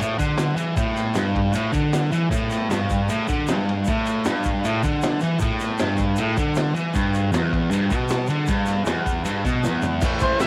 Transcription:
0.00 A2, shaker
0.18 D3, kick, ride, shaker
0.38 snare, ride, shaker
0.56 E3, ride, shaker
0.76 A2, kick, ride, shaker
0.96 snare, ride, shaker
1.14 G2, snare, ride, shaker
1.36 kick, ride
1.53 A2, ride, shaker
1.73 D3, kick, ride, shaker
1.93 snare, ride, shaker
2.11 E3, ride, shaker
2.30 A2, kick, ride, shaker
2.50 snare, ride, shaker
2.69 G2, snare, ride, shaker
2.90 kick, ride, shaker
3.09 A2, ride, shaker
3.28 D3, kick, ride, shaker
3.47 G2, snare, ride, shaker
3.69 ride
3.85 A2, kick, ride, shaker
4.06 ride, shaker
4.25 G2, snare, ride, shaker
4.43 kick, ride, shaker
4.64 A2, ride, shaker
4.83 D3, kick, ride, shaker
5.02 snare, ride, shaker
5.20 E3, ride, shaker
5.39 A2, kick, ride, shaker
5.60 snare, ride, shaker
5.78 G2, snare, ride, shaker
5.97 kick, ride, shaker
6.16 A2, ride, shaker
6.37 D3, kick, ride, shaker
6.55 snare, ride, shaker
6.74 E3, ride, shaker
6.94 G2, kick, ride, shaker
7.14 ride, shaker
7.32 E2, snare, ride, shaker
7.53 kick, ride
7.71 G2, ride, shaker
7.90 B2, kick, ride, shaker
8.09 snare, ride, shaker
8.27 D3, ride, shaker
8.47 G2, kick, ride, shaker
8.66 snare, ride, shaker
8.85 E2, snare, ride, shaker
9.06 kick, ride, shaker
9.25 G2, ride, shaker
9.45 B2, kick, ride, shaker
9.63 E2, snare, shaker
9.82 floor tom, shaker
10.01 A2 E3 A3, kick, crash, shaker
10.19 A3 C5, kick, crash, shaker
10.25 E3
10.40 A2 E3 E5, snare, crash, shaker

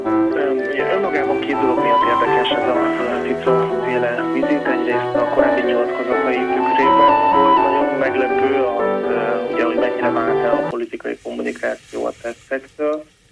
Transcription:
0.04 A2 C3 A3 E4 G4 C5
0.31 G4 E5
0.56 D5
0.78 D3 A4 E5
1.04 G4 F#5
1.15 A2
1.29 G5
1.52 A2 E4 A5
1.76 D3 D4 B5
2.01 A2 E4 C6
2.25 D3 G4 A5
2.49 D4 F#5
2.61 A2
2.73 E2 E3 B3 E4 F#4 E5
2.97 D2 F#4
3.09 E2
3.45 E3 G4
3.69 D2 F#4
3.81 B2
4.18 E4
4.43 D4
4.65 F#2 E4
4.89 B2 F#4
5.14 D4
5.25 B2
5.36 F#2 D3 C4 D4 D5
5.63 F#4 C5
5.86 E5
6.10 F#2 A4 F#5
6.35 F#4 G5
6.47 F#2
6.58 A5
6.82 F#3 E4 B5
7.07 F#2 D4 A5
7.31 F#3 E4 B5
7.55 F#2 F#4 A5
7.81 D4 F#5
7.91 D3
8.03 G2 B3 F#4 G4 G5
8.28 E2 G4
8.40 G2
8.77 G3 A4
9.02 E2 G4
9.15 D3
9.53 E4
9.77 D4
10.01 B2 E4
10.27 D3 G4
10.52 D4
10.65 E3

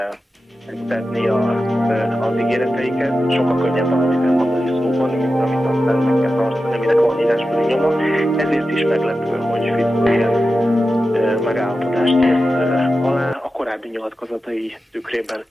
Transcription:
0.34 A#3 G4 A4 D5 F5, shaker
0.49 shaker
0.61 shaker
0.76 shaker
0.88 shaker
1.15 shaker
1.31 shaker
1.42 shaker
1.57 shaker
1.69 shaker
1.84 shaker
1.96 shaker
2.11 shaker
2.23 shaker
2.39 shaker
2.50 C4 F4 D#5, shaker
2.65 shaker
2.77 shaker
2.92 shaker
3.04 shaker
3.31 shaker
3.46 shaker
3.58 shaker
3.73 shaker
3.85 shaker
4.01 shaker
4.12 shaker
4.28 shaker
4.39 shaker
4.55 shaker
4.66 C4 A#4 D5 G5, shaker
4.82 shaker
4.93 shaker
5.09 shaker
5.20 shaker
5.47 shaker
5.63 shaker
5.74 shaker
5.90 shaker
6.01 shaker
6.16 shaker
6.28 shaker
6.44 shaker
6.55 shaker
6.71 shaker
6.82 D#4 G4 F5, shaker
6.98 shaker
7.09 shaker
7.25 shaker
7.36 shaker
7.52 shaker
7.63 shaker
7.79 shaker
7.91 shaker
8.06 shaker
8.18 shaker
8.33 shaker
8.45 shaker
8.60 shaker
8.72 shaker
8.87 shaker
8.98 A#3 G4 A4 D5, shaker
9.14 shaker
9.26 shaker
9.41 shaker
9.53 shaker
9.80 shaker
9.95 shaker
10.07 finger snap, shaker
10.22 shaker
10.34 shaker
10.49 shaker
10.61 shaker
10.76 shaker
10.88 shaker
11.03 shaker
11.14 C4 F4 D#5 F5, shaker
11.30 shaker
11.42 shaker
11.57 shaker
11.69 shaker
11.96 shaker
12.11 shaker
12.23 finger snap, shaker
12.38 shaker
12.49 shaker
12.65 shaker
12.77 shaker
12.92 shaker
13.04 shaker
13.19 shaker

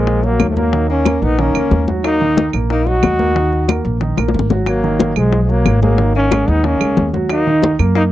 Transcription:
Already playing: A#1 F3 G#3 A#3 A#4
0.07 high bongo, high conga
0.23 F#3 A#3 F#4, high bongo, high conga
0.40 D#2, high bongo, low bongo, high conga, claves
0.50 F3 A3
0.56 F#3 A#3 A#4, high bongo, high conga
0.73 D#3 D#4, high bongo, high conga
0.90 A#3 C#4, high conga
1.05 A#3 A#4, high bongo, high conga, claves
1.22 A#1 B3 D#4, high bongo, high conga
1.39 D#3 A#3 C#4 D#4, high bongo, high conga
1.54 C#2 A#3 A#4, high bongo, high conga, claves
1.71 D#2, high bongo, low bongo, high conga
1.88 F#3 F#4, high bongo, high conga
2.04 A#3 D#4, high bongo, high conga, claves
2.21 D#3 D#4, high conga
2.37 high bongo, high conga
2.53 A#1 A#3 A#4, high bongo, high conga, claves
2.70 A#3 D#4, high bongo, high conga
2.87 F#3 D#4 F#4, high bongo, high conga
3.03 D#2, high bongo, low bongo, high conga, claves
3.19 A#3 A#4, high bongo, high conga
3.35 D#3 D#4, high bongo, high conga
3.53 high conga
3.68 A#3 A#4, high bongo, high conga, claves
3.85 A#1, high bongo, high conga
4.01 D#3 D#4, high bongo, high conga
4.17 A#1 A#3 A#4, high bongo, high conga, claves
4.28 high bongo
4.34 G#1, high conga
4.39 low bongo
4.50 F#3 F#4, low bongo, high conga
4.66 F#3 A#3, high bongo, high conga, claves
4.84 D#3 D#4, high conga
4.99 high bongo, high conga
5.16 B1 F3 G#3 G#4, high bongo, high conga, claves
5.33 high bongo, high conga
5.43 F3 G#3
5.49 F#3 A#3 F#4, high bongo, high conga
5.65 G#1, high bongo, low bongo, high conga, claves
5.82 F#3 G#3 A#3 G#4, high bongo, high conga
5.98 D#3 D#4, high bongo, high conga
6.15 A#3 C#4, high conga
6.31 G#3 G#4, high bongo, high conga, claves
6.48 D#2 B3 D#4, high bongo, high conga
6.64 D#3 A#3 C#4 D#4, high bongo, high conga
6.80 C#2 G#3 G#4, high bongo, high conga, claves
6.97 D#2, high bongo, low bongo, high conga
7.13 F#3 F#4, high bongo, high conga
7.29 A#3 D#4, high bongo, high conga, claves
7.47 D#3 D#4, high conga
7.62 high bongo, high conga
7.79 F#2 A#3 A#4, high bongo, high conga, claves
7.95 A#3 D#4, high bongo, high conga

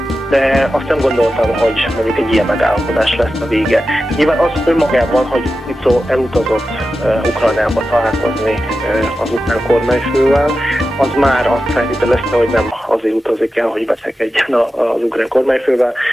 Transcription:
Already playing: G#1 A#4
0.00 G4
0.10 G1 A#3 D4 G4, kick, snare, muted conga
0.31 D4, snare
0.43 G1
0.53 A#3, kick, snare, high conga
0.65 G1
0.77 C4
0.98 D4, kick, snare, muted conga
1.11 C4 F5, snare
1.20 A5, snare, high conga
1.33 A#3 F#5
1.43 G1 G5, kick, high conga
1.55 D4 D#5, snare
1.64 F5, muted conga
1.77 C4 D5
1.87 F1 C4 F4 G4 A4 C5, kick, snare, muted conga
1.99 A#4
2.10 D4 A4, muted conga
2.21 F1 G4
2.32 A#3 A4, kick, snare, high conga
2.44 A#1 C4, snare
2.54 C4 F4
2.66 A4
2.76 C2 C4 D4 D#4 A#4, kick, snare, muted conga, high conga
2.88 C4 D#4
3.00 snare
3.12 A#3
3.22 D2, kick, high conga
3.34 D4, snare
3.44 muted conga
3.56 C4
3.65 G1 A#3 D4 G4 D5, kick, snare
3.78 F5
3.88 D4 A5, muted conga
4.00 G1 F#5
4.09 A#3 G5, kick, snare, high conga
4.22 G1 A#4
4.32 C4 D5
4.45 G5
4.55 D4 F5, kick, snare, muted conga
4.68 C4
4.78 snare, high conga
4.89 A#3 C5
4.99 G1 A#4, kick, snare, high conga
5.11 D4, snare
5.23 muted conga
5.35 C4 A#4
5.45 F1 A3 C4 F4 A4, kick, snare, muted conga
5.67 D4, muted conga
5.80 F1
5.89 A#3, kick, snare, high conga
6.02 F1, snare
6.13 C4
6.34 C2 C4 D4 D#4 A#4, kick, snare, muted conga, high conga
6.46 C5, snare
6.55 D5, snare
6.68 A#3 F5
6.78 C2 D#5, kick, snare, high conga
6.92 D4, snare, high conga
7.03 low conga
7.14 C4, low conga
7.25 G1 A#3 C4 D4 G4 D5, kick, snare, crash
7.36 A#4, snare
7.46 G4, snare
7.60 G1
7.69 A#3, kick, snare
7.81 G1 A#4, snare
7.92 A4
8.04 snare
8.13 D4 A#4, kick, snare
8.25 C4 D5
8.35 snare
8.47 A#3 A#4
8.58 C2, kick
8.69 D4 C5, snare
8.80 A#4
8.93 C4, snare
9.01 F1 A3 C4 F4 C5, kick, snare
9.15 snare
9.25 D4, snare
9.38 F1 G4
9.47 A#3, kick, snare
9.59 A#1 A#4, snare
9.70 C4 A4
9.82 snare
9.90 C2 C4 D4 D#4 A#4, kick, snare
10.04 C4 C5
10.14 snare
10.26 A#3 A#4
10.36 C2, kick
10.47 D4 C5, snare
10.57 A#4
10.71 C4, snare
10.79 G1 A#3 C4 D4 G4 D5, kick, snare
10.91 A#4
11.02 D4, snare
11.14 G1 G4
11.25 A#3, kick, snare
11.34 G1 A#4, snare
11.43 A4
11.49 C4
11.66 D4 A#4, kick, snare
11.78 D5
11.82 C4
11.92 snare
12.00 A#4, snare
12.05 A#3
12.13 G1, kick
12.23 D4 C5, snare
12.33 A#4
12.48 C4, snare
12.57 F1 A3 C4 F4 G4 C5, kick, snare

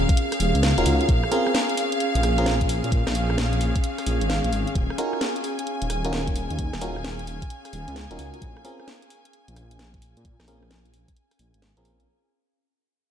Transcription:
Already playing: C#4 G#4 F5
0.09 kick, closed hi-hat
0.17 closed hi-hat
0.32 cross-stick, open hi-hat
0.40 D#1, open hi-hat
0.55 C#2, closed hi-hat
0.63 snare
0.78 D#1 C#4 D#4 F4 F#4 A#4, closed hi-hat
0.86 C#2, open hi-hat
1.01 closed hi-hat
1.09 A#1, kick, closed hi-hat
1.24 cross-stick
1.32 C4 C#4 F4 G#4 A#4, open hi-hat
1.47 cross-stick
1.55 snare
1.69 closed hi-hat
1.77 open hi-hat
1.92 closed hi-hat
2.00 closed hi-hat
2.15 A#1, closed hi-hat
2.23 A#1, cross-stick, open hi-hat
2.38 C4 C#4 F4 G#4 A#4, closed hi-hat
2.46 snare
2.61 kick, closed hi-hat
2.69 open hi-hat
2.84 A#2, closed hi-hat
2.92 kick, closed hi-hat
3.07 A#1, cross-stick, snare
3.15 open hi-hat
3.30 cross-stick
3.38 snare
3.53 closed hi-hat
3.61 open hi-hat
3.76 kick, closed hi-hat
3.84 closed hi-hat
3.98 cross-stick, open hi-hat
4.07 A#1, open hi-hat
4.21 G#1, closed hi-hat
4.30 snare
4.44 A#1, closed hi-hat
4.52 G#1, open hi-hat
4.67 closed hi-hat
4.75 D#1 G#5, kick, closed hi-hat
4.90 cross-stick
4.98 C#4 D#4 F4 F#4 A#4, open hi-hat
5.13 cross-stick
5.21 snare
5.36 closed hi-hat
5.44 open hi-hat
5.59 closed hi-hat
5.67 closed hi-hat
5.82 D#1, closed hi-hat
5.90 D#1, cross-stick, open hi-hat
6.05 C#4 D#4 F4 F#4 A#4, closed hi-hat
6.13 snare
6.27 kick, closed hi-hat
6.36 open hi-hat
6.50 D#2, closed hi-hat
6.59 kick, closed hi-hat
6.73 D#1, cross-stick, snare
6.81 C#4 D#4 F4 F#4 A#4, open hi-hat
6.96 cross-stick
7.04 snare
7.19 closed hi-hat
7.27 open hi-hat
7.42 kick, closed hi-hat
7.50 closed hi-hat
7.65 cross-stick, open hi-hat
7.73 D#1, open hi-hat
7.88 C#2, closed hi-hat
7.96 snare
8.11 D#1 C#4 D#4 F4 F#4 A#4, closed hi-hat
8.19 C#2, open hi-hat
8.34 closed hi-hat
8.42 A#1, kick, closed hi-hat
8.57 cross-stick
8.65 C4 C#4 F4 G#4 A#4, open hi-hat
8.80 cross-stick
8.88 snare
9.02 closed hi-hat
9.10 open hi-hat
9.25 closed hi-hat
9.33 closed hi-hat
9.48 A#1, closed hi-hat
9.56 A#1, cross-stick, open hi-hat
9.71 closed hi-hat
9.79 snare
9.94 kick, closed hi-hat
10.02 open hi-hat
10.17 A#2, closed hi-hat
10.25 kick, closed hi-hat
10.40 A#1, cross-stick, snare
10.48 C4 C#4 F4 G#4 A#4, open hi-hat
10.63 cross-stick
10.71 snare
10.86 closed hi-hat
10.94 open hi-hat
11.08 kick, closed hi-hat
11.17 closed hi-hat
11.31 cross-stick, open hi-hat
11.39 A#1, open hi-hat
11.54 G#1, closed hi-hat
11.62 snare
11.77 A#1 C4 C#4 F4 G#4 A#4, closed hi-hat
11.85 open hi-hat
12.00 closed hi-hat

